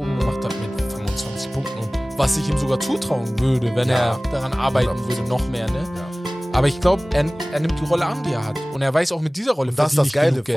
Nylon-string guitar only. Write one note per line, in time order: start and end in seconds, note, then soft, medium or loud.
0.00 1.06 C3 medium
0.00 2.22 G3 medium
0.00 0.78 C4 medium
0.00 0.49 E4 medium
0.00 0.20 C5 medium
0.20 1.64 C5 medium
0.49 1.35 E4 medium
0.78 3.08 C4 medium
1.07 3.36 C3 medium
1.35 1.92 E4 medium
1.64 2.50 C5 medium
1.93 2.79 E4 medium
2.22 4.51 G3 medium
2.51 3.94 C5 medium
2.80 3.65 E4 medium
3.09 5.38 C4 soft
3.38 5.68 C3 medium
3.66 4.23 E4 medium
3.95 4.81 C5 medium
4.25 5.09 E4 medium
4.53 5.75 G3 medium
4.82 5.75 C5 medium
5.10 5.74 E4 medium
5.39 5.74 C4 soft
5.67 7.69 F3 medium
5.96 6.53 F4 medium
6.25 7.10 A4 medium
6.53 7.39 F4 medium
6.82 8.76 A3 medium
7.11 8.55 A4 medium
7.40 8.25 F4 medium
7.69 7.96 D3 medium
7.98 8.76 D3 medium
8.26 8.76 F4 medium
8.56 8.76 A4 medium